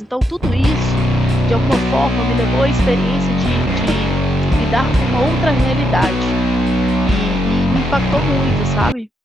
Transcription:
0.21 kick, closed hi-hat
0.42 B0 B1 F#2, closed hi-hat
0.64 B0 B1 F#2 B2, kick, closed hi-hat
0.97 closed hi-hat
1.29 closed hi-hat
1.72 B1 B2 F#3 B3, snare, closed hi-hat
2.38 closed hi-hat
2.79 F#1 F#2 C#3 F#3, kick, closed hi-hat
3.44 E1 E2 B2, closed hi-hat
3.65 B0 B1 F#2
3.87 F#1 F#2 C#3 F#3, snare, closed hi-hat
4.52 D1 D2 A2 D3, kick, closed hi-hat
4.94 B0 B1 F#2 B2, kick, closed hi-hat
5.27 closed hi-hat
5.59 kick, closed hi-hat
6.01 B1 B2 F#3 B3, snare, closed hi-hat
6.67 closed hi-hat
6.88 closed hi-hat
7.09 F#1 F#2 C#3 F#3, kick, snare
7.74 E1 E2 B2, high tom
7.95 B0 B1 F#2
8.16 F#1 F#2 C#3 F#3, mid tom
8.50 mid tom
8.81 D1 D2 A2 D3, floor tom

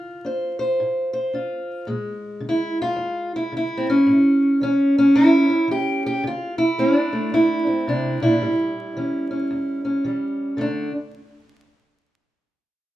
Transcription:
Already playing: D3 F4
0.25 D4 C5
0.59 C5
0.80 A2
1.13 C5
1.33 D4 F4
1.87 A#2 G#3
2.40 D3
2.49 E4
2.82 F4
2.96 F2
3.36 E4
3.52 D3
3.57 E4
3.77 C4
3.90 C#4
4.06 A2
4.61 E3 C#4
4.98 C#4
5.15 E2 E4
5.50 C#4
5.68 E3 G4
6.06 G4
6.23 D3 F4
6.58 E4
6.78 A3 D4
7.13 A3
7.32 A2 E4
7.67 C4
7.87 C3 D4
8.21 A#2 E4
8.42 A2 G3
8.97 E3 C#4
9.31 C#4
9.51 E2
9.85 C#4
10.04 E3 G3
10.57 D3 A3
10.61 D4

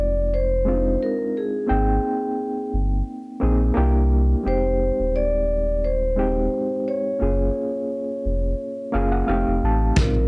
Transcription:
Already playing: F1 G#3 C4 D#4 F4 D5
0.34 C5
0.65 G#3 C4 D4 F4
0.74 D#4
1.03 A#4
1.37 G#4
1.66 G#1 A#3 C4 D#4 G5
2.73 G1
3.40 A#1 A#3 C4 D#4 G#4
3.74 C2 A#3 D4 E4 G4
4.43 F1 G#3 C4 D#4 G4
4.48 C5
5.00 D#1
5.16 D5
5.84 C5
6.16 G#3 C4 D#4 G4
6.88 C#5
7.19 F#1 A#3 C#4 F4 G#4
8.26 F1
8.92 F#1 A#3 C#4 F4 G#4 F5
9.12 F#5
9.27 F1 G#3 C4 D#4 G4 F5
9.33 A3
9.48 F1
9.63 A1 A5
9.96 A#1 G#3 F4 A#4, kick, closed hi-hat

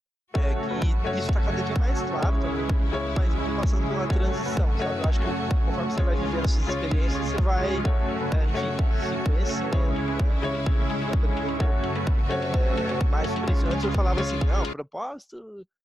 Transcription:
0.34 F#2 C#3 A3 C#4 F#4 A4 C#5, kick
0.70 A3 C#4 F#4 A4 B4
0.82 kick
1.04 A3 C#4 F#4 C#5
1.29 A3 C#4 F#4 A4 E5, kick
1.52 A3 C#4 F#4 A4 C#5
1.76 kick
2.21 C#2 C#3 G#3 C#4 E4 C#5, kick
2.58 G#3 C#4 E4 G#4 B4
2.69 kick
2.92 C#3 G#3 C#4 E4 C#5
3.16 G#3 C#4 E4 G#4 E5, kick
3.40 G#3 C#4 E4 G#4 C#5
3.63 kick
4.09 F#2 A3 C#4 F#4 C#5, kick
4.45 A3 C#4 F#4 A4 B4
4.57 kick
4.79 A3 C#4 F#4 C#5
5.04 A3 C#4 F#4 A4 E5, kick
5.27 A3 C#4 F#4 A4 C#5
5.51 kick
5.97 C#2 C#3 G#3 C#4 F4 C#5, kick
6.33 G#3 C#4 F4 G#4 B4
6.44 kick
6.67 C#3 G#3 C#4 F4 C#5
6.91 G#3 C#4 F4 G#4 F5, kick
7.15 G#3 C#4 F4 G#4 C#5
7.38 kick
7.84 F#2 A3 C#4 F#4 A4 C#5, kick
7.97 closed hi-hat
8.09 closed hi-hat
8.20 A3 C#4 F#4 A4 B4, closed hi-hat
8.32 kick, closed hi-hat
8.44 closed hi-hat
8.54 A3 C#4 F#4 C#5, closed hi-hat
8.67 closed hi-hat
8.79 A3 C#4 F#4 A4 E5, kick, closed hi-hat
8.91 closed hi-hat
9.02 A3 C#4 F#4 A4 C#5, closed hi-hat
9.14 closed hi-hat
9.26 kick, closed hi-hat
9.38 closed hi-hat
9.49 closed hi-hat
9.61 closed hi-hat
9.71 C#2 C#3 G#3 C#4 E4 G#4 C#5, kick, closed hi-hat
9.84 closed hi-hat
9.96 closed hi-hat
10.08 G#3 C#4 E4 G#4 B4, closed hi-hat
10.19 kick, closed hi-hat
10.31 closed hi-hat
10.42 C#3 G#3 C#4 E4 C#5, closed hi-hat
10.55 closed hi-hat
10.66 G#3 C#4 E4 G#4 E5, kick, closed hi-hat
10.78 closed hi-hat
10.90 G#3 C#4 E4 G#4 C#5, closed hi-hat
11.02 closed hi-hat
11.13 kick, closed hi-hat
11.25 closed hi-hat
11.37 closed hi-hat
11.49 closed hi-hat
11.59 F#2 A3 C#4 F#4 A4 C#5, kick, closed hi-hat
11.72 closed hi-hat
11.84 closed hi-hat
11.95 A3 C#4 F#4 A4 B4, closed hi-hat
12.07 kick, closed hi-hat
12.19 closed hi-hat
12.29 A3 C#4 F#4 C#5, closed hi-hat
12.42 closed hi-hat
12.54 A3 C#4 F#4 A4 E5, kick, closed hi-hat
12.66 closed hi-hat
12.77 A3 C#4 F#4 A4 C#5, closed hi-hat
12.89 closed hi-hat
13.01 kick, closed hi-hat
13.13 closed hi-hat
13.24 closed hi-hat
13.36 closed hi-hat
13.46 C#2 C#3 G#3 C#4 F4 G#4 C#5, kick, closed hi-hat
13.59 closed hi-hat
13.71 closed hi-hat
13.83 G#3 C#4 F4 G#4 B4, closed hi-hat
13.94 kick, closed hi-hat
14.06 closed hi-hat
14.17 C#3 G#3 C#4 F4 C#5, closed hi-hat
14.30 closed hi-hat
14.41 G#3 C#4 F4 G#4 F5, kick, closed hi-hat
14.53 closed hi-hat
14.65 closed hi-hat

